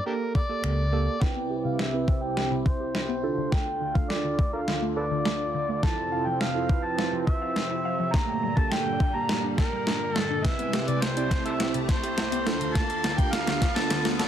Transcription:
0.06 tine electric piano A#3 G4 A4, harmonica D4 G4 A#4
0.35 harmonica D5, kick
0.49 tine electric piano A#3 G4 A4
0.64 fingered electric bass C#2, finger snap
0.93 tine electric piano A#3 G4 A4
1.21 supersaw synth C2 C3 E4 G4, synth arpeggio sound C3, tine electric piano C4 E4 B4, harmonica G5, kick, snare, riser
1.36 synth arpeggio sound B3
1.50 synth arpeggio sound G4
1.65 synth arpeggio sound C3, harmonica F5
1.79 harmonica E5, snare
1.93 tine electric piano C4 E4 B4
2.08 tine electric piano C4, kick
2.23 harmonica G5
2.37 synth arpeggio sound G4, snare
2.51 synth arpeggio sound C3
2.66 harmonica C5, kick
2.80 synth arpeggio sound G4
2.95 snare
3.09 synth arpeggio sound B3
3.23 supersaw synth D2 D3 F4, tine electric piano D4 F4 A4, synth arpeggio sound A4
3.38 synth arpeggio sound D3
3.52 synth arpeggio sound A3, harmonica G5, kick, snare
3.67 synth arpeggio sound A4
3.81 synth arpeggio sound D3
3.95 synth arpeggio sound A3, tine electric piano D4 F4 A4, harmonica F5, kick
4.10 synth arpeggio sound A4, harmonica D5, snare
4.25 synth arpeggio sound D3
4.39 synth arpeggio sound A3, kick
4.53 tine electric piano D4 F4 A4, synth arpeggio sound A4, harmonica A#4 D5 F5
4.68 synth arpeggio sound D3, snare
4.82 synth arpeggio sound A3
4.97 synth arpeggio sound A4, harmonica A4 B4 D5
5.11 synth arpeggio sound D3
5.25 synth arpeggio sound A3, snare
5.54 synth arpeggio sound D3
5.69 synth arpeggio sound A3
5.83 supersaw synth F2 C3 C4, synth arpeggio sound F3, tine electric piano E4 F4 A4, harmonica A5, kick, snare
5.98 synth arpeggio sound E4
6.12 synth arpeggio sound F5
6.26 synth arpeggio sound F3, harmonica G5
6.41 harmonica F5, snare
6.55 tine electric piano E4 F4 A4
6.69 tine electric piano E4 F4 B4, kick
6.84 harmonica A5
6.99 synth arpeggio sound F5, snare
7.13 synth arpeggio sound F3
7.27 harmonica E5, kick
7.42 synth arpeggio sound F5
7.56 snare
7.71 synth arpeggio sound E4
7.85 synth arpeggio sound F5
8.00 synth arpeggio sound F3
8.14 supersaw synth G2 A#2 D3, tine electric piano A3 A#3 G4, synth arpeggio sound D4, harmonica A#5, kick, snare
8.29 synth arpeggio sound G5
8.43 synth arpeggio sound G3
8.57 tine electric piano A#3 G4 A4, synth arpeggio sound D4, harmonica A5, kick
8.72 synth arpeggio sound G5, harmonica G5, snare
8.86 synth arpeggio sound G3
9.00 synth arpeggio sound D4, kick
9.15 tine electric piano A#3 G4 A5, synth arpeggio sound G5, harmonica A#5
9.29 synth arpeggio sound G3, snare
9.44 synth arpeggio sound D4
9.58 harmonica A#4, synth arpeggio sound G5, kick, snare
9.73 synth arpeggio sound G3
9.87 synth arpeggio sound D4, snare
10.14 synth arpeggio sound G3, harmonica A4, snare
10.30 synth arpeggio sound D4
10.44 supersaw synth C2 C3 E4 G4, synth arpeggio sound C3, tine electric piano C4 E4 B4, harmonica E5, kick, snare, closed hi-hat
10.59 synth arpeggio sound B3, closed hi-hat
10.73 synth arpeggio sound G4, snare, closed hi-hat
10.88 synth arpeggio sound C3, harmonica D5, closed hi-hat
11.02 harmonica C5, snare, closed hi-hat
11.16 tine electric piano C4 E4 D5, closed hi-hat
11.31 tine electric piano C4 E4 C5, kick, snare, closed hi-hat
11.45 harmonica A4 C5 E5, closed hi-hat
11.60 synth arpeggio sound G4, snare, closed hi-hat
11.74 synth arpeggio sound C3, closed hi-hat
11.89 harmonica C5, kick, snare, closed hi-hat
12.03 synth arpeggio sound G4, closed hi-hat
12.18 snare, closed hi-hat
12.32 synth arpeggio sound B3, closed hi-hat
12.46 supersaw synth D2 D3 F4 A4, tine electric piano D4 F4 A4, synth arpeggio sound A4, snare, closed hi-hat
12.61 synth arpeggio sound D3, closed hi-hat
12.75 synth arpeggio sound A3, harmonica A5, kick, snare, closed hi-hat
12.90 synth arpeggio sound A4, closed hi-hat
13.04 synth arpeggio sound D3, snare, closed hi-hat
13.18 synth arpeggio sound A3, tine electric piano D4 F4 G4, harmonica G5, kick, closed hi-hat
13.33 synth arpeggio sound A4, harmonica F5, snare, closed hi-hat
13.47 synth arpeggio sound D3, snare, closed hi-hat
13.62 synth arpeggio sound A3, kick, snare, closed hi-hat
13.76 tine electric piano D4 F4 A4, synth arpeggio sound A4, harmonica A5, snare, closed hi-hat
13.90 synth arpeggio sound D3, snare, closed hi-hat
14.05 synth arpeggio sound A3, snare, closed hi-hat
14.19 harmonica D4 F4 A4, synth arpeggio sound A4, snare, closed hi-hat

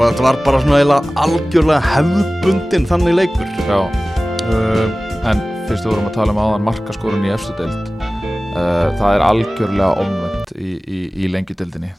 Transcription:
Already playing: upright bass D2, tonewheel organ D3 C4 D4, vibraphone D4, saxophone section D4 F4 A4, harmonica D5
0.09 tine electric piano F3 D4 C5, clean electric guitar F4 A4 C5, snare, closed hi-hat
0.45 upright bass C2, closed hi-hat
0.58 upright bass D2
0.68 tine electric piano F3 D4 E4, kick, closed hi-hat
0.87 muted upright bass stroke
1.03 upright bass E2, closed hi-hat
1.25 tine electric piano F3 D4 C5, clean electric guitar F4 A4 C5, snare, closed hi-hat
1.62 upright bass E2, kick, closed hi-hat
1.73 snare
1.84 upright bass F2, tonewheel organ F3 A4, tine electric piano A3 F4 C5, vibraphone F4, harmonica F5, kick, closed hi-hat
2.20 closed hi-hat
2.41 tine electric piano A3 F4 A4, clean electric guitar F4 A4 C5, snare, closed hi-hat
2.78 upright bass G2, kick, closed hi-hat
2.90 upright bass F2
3.00 saxophone section F3 C4 A4, tine electric piano A3 F4 C5, vibraphone A4, harmonica A5, kick, closed hi-hat
3.19 muted upright bass stroke
3.35 upright bass A2, vibraphone G4, harmonica G5, kick, closed hi-hat
3.58 upright bass D#2, tine electric piano A3 F4 A4, clean electric guitar F4 A4 C5, snare, closed hi-hat
3.93 upright bass E2, kick, open hi-hat
4.05 snare
4.16 upright bass F2, tine electric piano A3 F4 C5, vibraphone F4, harmonica F5, kick, closed hi-hat
4.52 kick, closed hi-hat
4.74 tine electric piano A3 F4 C5, clean electric guitar F4 A4 C5, snare, closed hi-hat
5.10 upright bass E2, closed hi-hat
5.22 upright bass F2, snare
5.32 upright bass F3, tine electric piano A3 F4 C5, vibraphone G4, harmonica G5, kick, closed hi-hat
5.67 upright bass F2, vibraphone F4, harmonica F5, closed hi-hat
5.90 upright bass F2, tine electric piano A3 F4 C5, clean electric guitar F4 A4 C5, snare, closed hi-hat
6.25 upright bass E2, kick, closed hi-hat
6.37 upright bass D2, snare
6.47 upright bass A1, saxophone section E3 C4 A4, tine electric piano A3 E4 C5
6.95 upright bass A1
7.06 tine electric piano A3 E4 C5, clean electric guitar E4 A4 C5, harmonica F4 A4 C5
7.25 muted upright bass stroke
7.42 upright bass A#1, harmonica D5
7.64 upright bass A1, tine electric piano A3 E4 C5, harmonica E5
8.00 upright bass A1, harmonica E5 F#5 A5
8.22 upright bass C2, tine electric piano A3 E4 A4, clean electric guitar E4 A4 C5
8.58 upright bass F#1
8.80 upright bass G1, saxophone section D3 A#3 G4, tine electric piano A#3 G4 D5, harmonica G5
9.17 upright bass A#1, harmonica F5
9.38 tine electric piano A#3 G4 D5, clean electric guitar G4 A#4 D5, harmonica E5
9.58 muted upright bass stroke
9.75 upright bass D2
9.97 tine electric piano A#3 G4 A#4, harmonica G4 A#4 D5
10.34 upright bass A1

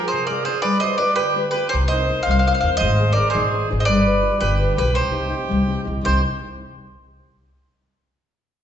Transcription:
Already playing: nylon-string guitar F4 G#4 C5
0.06 accordion G#4, mandolin C5
0.13 nylon-string guitar C3
0.25 accordion A#4, mandolin D5
0.30 nylon-string guitar F4 G#4 C5
0.42 accordion G#4, mandolin C5
0.48 nylon-string guitar F4 G#4 C5
0.62 nylon-string guitar G3, accordion B4, mandolin D5
0.80 nylon-string guitar F4 G4, accordion C5, mandolin D#5
0.84 nylon-string guitar B4
0.97 nylon-string guitar F4 G4 B4, accordion B4, mandolin D5
1.16 nylon-string guitar D3, accordion G4, mandolin B4
1.36 nylon-string guitar F4 G4 B4
1.50 nylon-string guitar F4, accordion G4, mandolin B4
1.54 nylon-string guitar G4 B4
1.69 nylon-string guitar C3, accordion G4, mandolin C5
1.74 upright bass C2
1.88 nylon-string guitar C4 D#4, accordion C5, mandolin D#5
1.93 nylon-string guitar A#4
2.10 nylon-string guitar C4 D#4 A#4
2.23 accordion C5, mandolin F5
2.27 upright bass C2, nylon-string guitar G3, mandolin F5
2.39 mandolin F5
2.47 nylon-string guitar C4 D#4 A#4, mandolin F5
2.55 mandolin F5
2.61 upright bass D#2, nylon-string guitar C4 D#4 A#4, mandolin F5
2.77 accordion C5, mandolin D#5
2.81 upright bass G#1, nylon-string guitar G#3
2.98 nylon-string guitar D#4 G#4 C5
3.13 accordion A#4, mandolin D5
3.17 nylon-string guitar D#4 G#4 C5
3.29 accordion G#4, mandolin C5
3.34 upright bass G#1, nylon-string guitar D#3
3.54 nylon-string guitar D#4 G#4 C5
3.70 upright bass G#1, nylon-string guitar D#4 G#4 C5
3.79 accordion C5, mandolin D#5
3.84 upright bass G1, accordion B4, mandolin D5
3.89 nylon-string guitar G3
4.06 nylon-string guitar F4 G4 B4
4.23 nylon-string guitar F4 G4 B4
4.39 upright bass G1, nylon-string guitar D3, accordion G4, mandolin B4
4.59 nylon-string guitar F4 G4 B4
4.74 upright bass B1, nylon-string guitar F4 G4 B4, accordion G4, mandolin B4
4.93 upright bass C2, nylon-string guitar C3, accordion G4, mandolin C5
5.11 nylon-string guitar C4 D#4 G4
5.30 nylon-string guitar C4 D#4 G4
5.48 upright bass C2, nylon-string guitar G3
5.67 nylon-string guitar C4 D#4 G4
5.84 upright bass C2, nylon-string guitar C4 D#4 G4
6.01 nylon-string guitar C3 G3 C4 D#4 G4, accordion G4, mandolin C5
6.07 upright bass C2

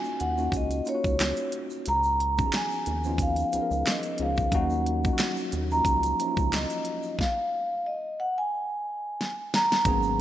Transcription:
Already playing: tine electric piano A#3 C#4 D#4 F4 F#4, vibraphone G#5
0.04 shaker
0.20 analog synth bass D#2, vibraphone F#5, closed hi-hat
0.37 tine electric piano A#3 C#4 D#4 F4 F#4, shaker
0.52 analog synth bass C#2, kick, closed hi-hat, shaker
0.57 vibraphone D#5
0.71 closed hi-hat, shaker
0.85 tine electric piano A#3 C#4 D#4 F4, vibraphone C#5, closed hi-hat, shaker
0.95 tine electric piano F#4
1.04 analog synth bass C#2, kick, shaker
1.20 finger snap, snare, clap, closed hi-hat, shaker
1.37 closed hi-hat, shaker
1.52 closed hi-hat
1.70 shaker
1.86 analog synth bass C#2, vibraphone A#5, closed hi-hat, shaker
2.03 shaker
2.20 closed hi-hat
2.38 tine electric piano F3 B3 C#4 D#4 F#4, kick, shaker
2.46 tine electric piano G#4
2.52 vibraphone G#5, finger snap, snare, clap, closed hi-hat, shaker
2.70 shaker
2.86 analog synth bass D#2, closed hi-hat
3.04 tine electric piano F3 B3 C#4 D#4 F4, shaker
3.18 kick, closed hi-hat, shaker
3.22 vibraphone F5
3.36 closed hi-hat, shaker
3.53 analog synth bass C#2, tine electric piano F3 B3 C#4 D#4 G#4, closed hi-hat, shaker
3.61 tine electric piano A#4
3.71 analog synth bass C#2, shaker
3.86 vibraphone D#5, finger snap, snare, clap, closed hi-hat, shaker
4.03 closed hi-hat, shaker
4.18 analog synth bass C#2, tine electric piano F3 B3 C#4 D#4 G#4, closed hi-hat
4.22 vibraphone F5
4.37 kick, shaker
4.52 analog synth bass D#2, tine electric piano F#3 A#3 C#4 D#4 F#4, vibraphone F#5, kick, closed hi-hat, shaker
4.70 shaker
4.86 closed hi-hat
5.04 tine electric piano F#3 A#3 C#4 D#4 F4, kick, shaker
5.13 tine electric piano F#4
5.18 finger snap, snare, clap, closed hi-hat, shaker
5.37 shaker
5.52 analog synth bass D#2, closed hi-hat
5.71 tine electric piano F3 A#3 C#4 D#4 F4, vibraphone A#5, shaker
5.85 analog synth bass C#2, kick, closed hi-hat, shaker
6.03 closed hi-hat, shaker
6.19 tine electric piano F3 A#3 C#4 D#4 E4, closed hi-hat, shaker
6.28 tine electric piano F4
6.37 analog synth bass C#2, kick, shaker
6.53 vibraphone D#5, finger snap, snare, clap, closed hi-hat, shaker
6.70 closed hi-hat, shaker
6.85 closed hi-hat
7.03 shaker
7.19 vibraphone F5, kick, snare
7.86 vibraphone D#5
8.20 vibraphone F#5
8.38 vibraphone G#5
9.21 snare
9.54 vibraphone A#5, snare
9.72 snare
9.85 analog synth bass G#1, tine electric piano F#3 A#3 B3 C#4 G#4, kick, closed hi-hat, shaker
10.03 shaker

